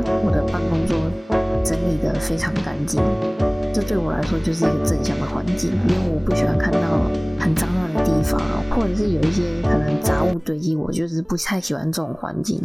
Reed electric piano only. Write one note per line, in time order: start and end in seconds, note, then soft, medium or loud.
0.00 0.04 A3 medium
0.00 1.26 A3 medium
0.00 0.05 E4 medium
0.00 0.07 F#4 medium
0.00 0.09 C#5 loud
0.05 1.26 E4 medium
0.05 1.27 F#4 medium
0.05 1.28 C#5 medium
1.30 2.93 A3 medium
1.30 2.94 E4 medium
1.30 2.94 F#4 medium
1.34 2.95 C#5 loud
2.97 3.35 A3 medium
2.97 3.35 E4 medium
2.97 3.35 F#4 medium
2.97 3.36 C#5 medium
3.37 4.59 A3 medium
3.37 4.60 D4 medium
3.37 4.60 F#4 medium
3.42 4.61 D5 medium
4.62 6.26 A3 medium
4.62 6.26 D4 medium
4.62 6.27 F#4 medium
4.66 6.28 D5 loud
6.30 6.68 A3 medium
6.30 6.68 D4 medium
6.30 6.69 F#4 medium
6.30 6.69 D5 medium
6.71 7.93 A3 medium
6.71 7.93 D4 medium
6.71 7.94 F#4 medium
6.75 7.95 D5 medium
7.95 9.59 A3 medium
7.95 9.60 D4 medium
7.95 9.60 F#4 medium
7.99 9.61 D5 loud
9.64 10.01 A3 medium
9.64 10.02 D4 medium
9.64 10.02 F#4 medium
9.64 10.03 D5 medium
10.04 10.33 A3 medium
10.04 10.33 E4 medium
10.04 10.33 F#4 medium
10.09 10.33 C#5 medium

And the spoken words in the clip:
我的办公桌整理的非常干净。这对我来说就是一个正向的环境，因为我不喜欢看到很脏乱的地方，或者是有一些可能杂物堆积，我就是不太喜欢这种环境。